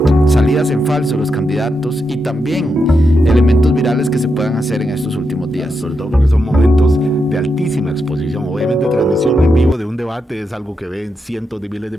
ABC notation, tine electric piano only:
X:1
M:4/4
L:1/16
Q:"Swing 16ths" 1/4=74
K:D
V:1 name="Tine electric piano"
z12 [A,D] [B,E]2 [CF]- | [CF] z12 z3 | z8 z2 [Fc] [FB] [EA] [CF] [B,E] [A,D] |]
V:2 name="Tine electric piano"
[D,A,CF]12- [D,A,CF]2 z2 | [D,A,B,F]16 | [D,A,C=F^F]16 |]